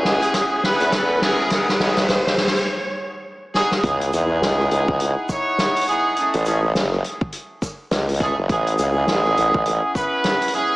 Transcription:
Already playing: horn section B3 C#4 E4 G#4, riser
0.05 wobble bass C#2, snare
0.22 closed hi-hat
0.34 kick, snare, closed hi-hat
0.63 horn section B3 C#4 E4 B4, snare
0.80 wobble bass E2, closed hi-hat
0.92 kick, snare, closed hi-hat
1.22 horn section B3 C#4 E4 G#4, snare
1.50 horn section B3 D#4 F#4 G#4, kick, snare, closed hi-hat
1.69 snare
1.80 wobble bass B1, horn section B3 D#4 F#4 G#4, snare
1.97 snare, closed hi-hat
2.09 wobble bass D#2, kick, snare, closed hi-hat
2.27 snare
2.37 snare
2.47 snare
2.56 closed hi-hat
3.54 horn section B3 D#4 F#4 G#4, snare
3.71 snare
3.84 wobble bass C#2, horn section B3 D#4 E4 G#4, kick, closed hi-hat, sub drop
4.01 closed hi-hat
4.13 wobble bass E2, horn section B3 D#4 E4 G#4, closed hi-hat, shaker
4.42 wobble bass C#2, snare, closed hi-hat
4.60 cross-stick
4.71 wobble bass C#2, closed hi-hat
4.88 wobble bass C#2, kick
5.00 closed hi-hat
5.29 horn section B3 D#4 E4 C#5, kick, cross-stick, shaker
5.58 snare, closed hi-hat
5.76 closed hi-hat
5.81 closed hi-hat
5.87 horn section B3 D#4 E4 G#4, closed hi-hat
6.17 horn section A3 C#4 E4 G#4, closed hi-hat
6.34 wobble bass A1, closed hi-hat
6.46 horn section A3 C#4 E4 G#4, closed hi-hat, shaker
6.75 wobble bass F#1, snare, closed hi-hat
6.93 cross-stick
7.04 closed hi-hat
7.21 kick
7.32 closed hi-hat
7.62 kick, cross-stick, shaker
7.91 wobble bass C#2, snare, closed hi-hat
8.09 closed hi-hat
8.14 closed hi-hat
8.20 horn section A3 C#4 E4 G#4, kick, cross-stick, closed hi-hat
8.38 wobble bass F#1
8.49 wobble bass A1, horn section B3 C#4 E4 G#4, kick, closed hi-hat
8.67 closed hi-hat
8.79 wobble bass C#2, horn section B3 C#4 E4 G#4, closed hi-hat, shaker
9.07 wobble bass A1, snare, closed hi-hat
9.25 cross-stick
9.37 wobble bass A1, closed hi-hat
9.54 wobble bass A1, kick
9.66 closed hi-hat
9.95 horn section B3 C#4 E4 B4, kick, cross-stick, shaker
10.24 snare, closed hi-hat
10.42 closed hi-hat
10.48 closed hi-hat
10.53 horn section B3 C#4 E4 G#4, closed hi-hat

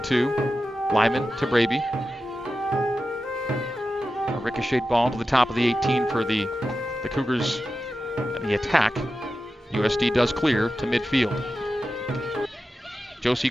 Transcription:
Already playing: santur D#4 F4 G#4 A#4, ney A#4
0.11 ney G#4, santur G#4
0.38 santur G#4, frame drum
0.64 santur G4, ney G4
0.89 santur G#4, ney G#4, frame drum
1.09 santur C5
1.16 santur A#4, ney A#4, frame drum
1.42 frame drum
1.49 santur G4
1.93 frame drum
2.21 ney F4, santur F4
2.45 santur G4, ney G4, frame drum
2.72 santur G#4, ney G#4, frame drum
2.97 santur A#4, ney A#4, frame drum
3.24 ney C5, santur C5
3.49 frame drum
3.77 ney G#4, santur G#4
4.02 ney G4, santur G4, frame drum
4.07 ney F4
4.15 ney G4, santur G4
4.28 ney F4, santur F4, frame drum
4.54 frame drum
4.61 santur G4
5.06 frame drum
5.31 santur F4, ney F4
5.58 ney G4, santur G4, frame drum
5.84 ney G#4, santur G#4, frame drum
6.10 ney A#4, frame drum
6.36 santur A#4, ney A#4
6.62 santur C5, ney C5, frame drum
7.14 frame drum
7.39 ney A#4, santur A#4, frame drum
7.65 ney C5, frame drum
7.92 ney A#4, santur A#4
8.00 santur A#4
8.08 santur A#4
8.15 santur A#4, frame drum
8.23 santur A#4
8.30 santur A#4
8.44 ney G#4, santur G#4
8.70 ney G4, frame drum
8.96 ney F4, santur F4, frame drum
9.03 ney G4
9.10 ney F4, santur F4
9.22 frame drum
9.73 santur G#4, ney G#4, frame drum
10.27 ney A#4, frame drum
10.52 santur A#4, ney A#4, frame drum
10.78 ney G#4, frame drum
11.04 ney A#4, santur A#4
11.31 santur A#4, frame drum
11.56 ney G#4, santur G#4
11.82 ney C5, frame drum
12.08 santur A#4, ney A#4, frame drum
12.35 santur G#4, ney G#4, frame drum

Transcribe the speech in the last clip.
2. Lyman to Braby. A ricochet ball to the top of the 18 for the, the Cougars the attack. USD does clear to midfield. Josie